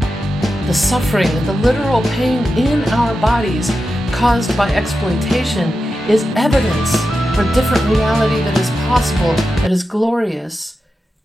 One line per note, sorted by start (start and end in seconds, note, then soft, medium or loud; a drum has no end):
0.02 0.14 G1 medium
0.02 0.21 G2 medium
0.02 0.21 D3 medium
0.02 0.21 G3 medium
0.02 0.62 B3 medium
0.02 0.61 D4 medium
0.02 0.60 G4 medium
0.02 kick loud
0.02 closed hi-hat medium
0.22 0.34 G1 medium
0.22 0.40 G2 medium
0.22 0.40 D3 medium
0.22 closed hi-hat medium
0.41 0.54 G1 medium
0.41 0.61 G2 medium
0.41 0.61 D3 medium
0.41 0.61 G3 medium
0.41 snare medium
0.41 closed hi-hat medium
0.41 tambourine medium
0.61 0.74 D2 medium
0.61 0.80 G2 medium
0.61 0.80 D3 medium
0.61 1.22 G3 medium
0.61 1.23 B3 medium
0.61 1.22 D4 medium
0.61 1.22 G4 medium
0.61 closed hi-hat soft
0.82 1.07 G1 medium
0.82 1.01 G2 medium
0.82 1.01 D3 medium
0.82 1.02 G3 medium
0.82 kick medium
0.82 closed hi-hat medium
1.02 1.21 G2 medium
1.02 1.21 D3 medium
1.02 kick medium
1.02 closed hi-hat medium
1.23 1.48 B1 medium
1.23 1.42 G2 medium
1.23 1.42 D3 medium
1.23 1.63 G3 medium
1.23 1.63 B3 medium
1.23 1.64 D4 medium
1.23 1.64 G4 medium
1.23 snare medium
1.23 closed hi-hat medium
1.23 tambourine medium
1.44 1.62 G2 medium
1.44 1.63 D3 medium
1.44 closed hi-hat medium
1.63 1.76 A1 medium
1.63 1.83 A2 medium
1.63 1.83 E3 medium
1.63 1.83 A3 medium
1.63 2.24 C#4 medium
1.63 2.23 A4 medium
1.63 kick loud
1.63 closed hi-hat medium
1.83 1.96 A1 medium
1.83 2.02 A2 medium
1.83 2.03 E3 medium
1.83 closed hi-hat medium
2.03 2.29 A1 medium
2.03 2.23 A2 medium
2.03 2.23 E3 medium
2.03 2.24 A3 medium
2.03 snare medium
2.03 closed hi-hat medium
2.03 tambourine medium
2.24 2.43 A2 medium
2.24 2.43 E3 medium
2.24 2.86 A3 medium
2.24 2.85 C#4 medium
2.24 2.85 A4 medium
2.24 closed hi-hat medium
2.45 2.58 D2 medium
2.45 2.64 A2 medium
2.45 2.64 E3 medium
2.45 kick medium
2.45 closed hi-hat medium
2.65 2.78 A1 medium
2.65 2.85 A2 medium
2.65 2.85 E3 medium
2.65 2.85 A3 medium
2.65 kick medium
2.65 closed hi-hat soft
2.85 3.10 A#1 medium
2.85 3.05 A2 medium
2.85 3.05 E3 medium
2.85 3.26 A3 medium
2.85 3.27 C#4 medium
2.85 snare loud
2.85 closed hi-hat medium
2.85 tambourine medium
2.89 3.27 A4 medium
3.06 3.26 A2 medium
3.06 3.26 E3 medium
3.06 closed hi-hat medium
3.26 3.39 B1 medium
3.26 3.46 B2 medium
3.26 3.46 F#3 medium
3.26 3.47 B3 medium
3.26 3.86 D#4 medium
3.26 3.86 F#4 medium
3.26 kick medium
3.26 closed hi-hat medium
3.47 3.59 B1 medium
3.47 3.66 B2 medium
3.47 3.66 F#3 medium
3.47 closed hi-hat medium
3.67 3.79 B1 medium
3.67 3.87 B2 medium
3.67 3.87 F#3 medium
3.67 3.88 B3 loud
3.67 snare medium
3.67 closed hi-hat medium
3.67 tambourine medium
3.86 4.00 F#1 medium
3.86 4.07 B2 medium
3.86 4.07 F#3 medium
3.86 4.48 B3 medium
3.86 4.48 D#4 medium
3.86 4.47 F#4 medium
3.86 closed hi-hat soft
4.08 4.33 B1 medium
4.08 4.27 B2 medium
4.08 4.28 F#3 medium
4.08 4.28 B3 medium
4.08 kick medium
4.08 closed hi-hat medium
4.28 4.47 B2 medium
4.28 4.47 F#3 medium
4.28 kick medium
4.28 closed hi-hat medium
4.48 4.61 B1 medium
4.48 4.67 B2 medium
4.48 4.68 F#3 medium
4.48 4.69 B3 medium
4.48 4.69 D#4 medium
4.48 4.69 F#4 medium
4.48 snare medium
4.48 closed hi-hat medium
4.48 tambourine medium
4.68 4.81 D2 medium
4.68 4.87 D3 medium
4.68 5.29 F#3 medium
4.68 4.88 A3 medium
4.68 4.88 D4 medium
4.68 5.30 F#4 medium
4.68 kick medium
4.68 closed hi-hat medium
4.88 5.02 D2 medium
4.88 5.08 D3 medium
4.88 5.09 A3 medium
4.88 5.09 D4 medium
4.88 closed hi-hat medium
5.09 5.22 D2 medium
5.09 5.29 D3 medium
5.09 5.29 A3 medium
5.09 closed hi-hat medium
5.29 5.54 D#2 medium
5.29 5.49 D3 medium
5.29 5.91 F#3 medium
5.29 5.50 A3 medium
5.29 5.51 D4 medium
5.29 snare medium
5.29 closed hi-hat medium
5.29 tambourine medium
5.33 5.90 F#4 medium
5.50 5.69 D3 medium
5.50 5.69 A3 medium
5.50 closed hi-hat medium
5.73 5.90 D3 medium
5.73 5.90 A3 medium
5.91 6.11 D3 medium
5.91 6.32 F#3 medium
5.91 6.11 A3 medium
5.91 6.12 D4 medium
5.91 6.31 F#4 medium
6.12 6.30 D3 medium
6.12 6.30 A3 medium
6.32 6.51 D3 medium
6.32 6.51 A3 medium
6.51 6.70 E1 medium
6.51 6.93 E2 medium
6.51 6.93 B2 medium
6.51 6.92 E3 medium
6.51 6.94 G#3 medium
6.51 6.95 B3 medium
6.51 6.96 E4 loud
6.51 6.73 B4 medium
6.51 kick loud
6.51 crash loud
6.51 tambourine medium
6.70 6.89 E1 medium
6.70 6.94 B3 medium
6.70 6.95 E4 medium
6.70 7.09 D5 medium
6.70 closed hi-hat medium
6.75 6.91 E3 medium
6.75 6.93 G#3 medium
6.91 7.09 A1 medium
6.91 7.34 E3 medium
6.91 7.15 G#3 medium
6.91 snare loud
6.91 closed hi-hat medium
6.91 tambourine loud
6.91 tambourine medium
6.96 7.14 B3 loud
6.96 7.12 E4 loud
7.10 7.29 B1 medium
7.10 7.52 E4 medium
7.10 7.82 E5 loud
7.10 closed hi-hat medium
7.15 7.33 E3 medium
7.15 7.54 G#3 medium
7.15 7.53 B3 medium
7.15 tambourine medium
7.26 tambourine soft
7.32 7.51 E1 medium
7.32 7.74 E2 medium
7.32 7.74 B2 medium
7.32 7.55 E3 loud
7.32 7.54 G#3 medium
7.32 7.53 B3 loud
7.32 7.51 E4 loud
7.32 kick medium
7.32 closed hi-hat medium
7.36 tambourine soft
7.53 7.71 E1 medium
7.53 7.95 E3 medium
7.53 7.74 G#3 medium
7.53 7.75 B3 medium
7.53 7.76 E4 medium
7.53 kick medium
7.53 closed hi-hat medium
7.53 tambourine medium
7.73 7.91 C#2 medium
7.73 7.94 E3 medium
7.73 7.94 G#3 medium
7.73 7.94 B3 medium
7.73 snare loud
7.73 closed hi-hat medium
7.73 tambourine loud
7.73 tambourine medium
7.77 7.93 E4 medium
7.85 7.94 C#5 medium
7.85 tambourine soft
7.93 8.12 D2 medium
7.93 8.12 D3 medium
7.93 8.12 F#3 medium
7.93 8.14 A3 medium
7.93 8.15 D4 medium
7.93 8.16 F#4 medium
7.93 8.33 D5 medium
7.93 kick loud
7.93 closed hi-hat medium
7.93 tambourine medium
8.07 tambourine soft
8.13 8.31 D2 medium
8.13 8.53 D3 medium
8.13 8.54 F#3 medium
8.13 8.55 A3 loud
8.13 8.57 D4 medium
8.13 closed hi-hat loud
8.13 tambourine medium
8.18 8.34 F#4 loud
8.35 8.52 D2 medium
8.35 8.56 A3 medium
8.35 8.57 D4 medium
8.35 8.58 F#4 medium
8.35 closed hi-hat medium
8.54 8.72 B2 medium
8.54 8.96 D3 medium
8.54 8.77 F#3 medium
8.54 8.75 A3 loud
8.54 8.74 D4 medium
8.54 snare loud
8.54 closed hi-hat loud
8.54 tambourine loud
8.54 tambourine medium
8.59 8.74 F#4 medium
8.67 tambourine soft
8.75 8.92 D2 medium
8.75 9.18 F#3 medium
8.75 9.16 A3 medium
8.75 9.15 D4 medium
8.75 8.98 F#4 medium
8.75 closed hi-hat medium
8.75 tambourine medium
8.96 9.13 D2 medium
8.96 9.37 D3 medium
8.96 9.19 A3 medium
8.96 9.17 D4 medium
8.96 9.15 F#4 loud
8.96 kick medium
8.96 closed hi-hat medium
8.96 tambourine soft
9.15 9.33 D2 medium
9.15 9.35 F#3 medium
9.15 9.36 A3 medium
9.15 9.38 D4 medium
9.15 9.56 F#4 medium
9.15 kick medium
9.15 closed hi-hat medium
9.15 tambourine medium
9.35 9.53 G#1 medium
9.35 9.55 D3 medium
9.35 9.56 F#3 medium
9.35 9.56 A3 medium
9.35 9.56 D4 medium
9.35 snare loud
9.35 closed hi-hat loud
9.35 tambourine loud
9.35 tambourine medium
9.56 9.67 G1 medium
9.56 9.67 G2 medium
9.56 9.67 D3 medium
9.56 9.67 G3 medium
9.56 9.67 B3 medium
9.56 9.67 D4 medium
9.56 9.67 G4 medium
9.56 kick loud
9.56 closed hi-hat medium
9.56 tambourine medium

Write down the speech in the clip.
the suffering, the literal pain in our bodies caused by exploitation is evidence of a different reality that is possible, that is glorious,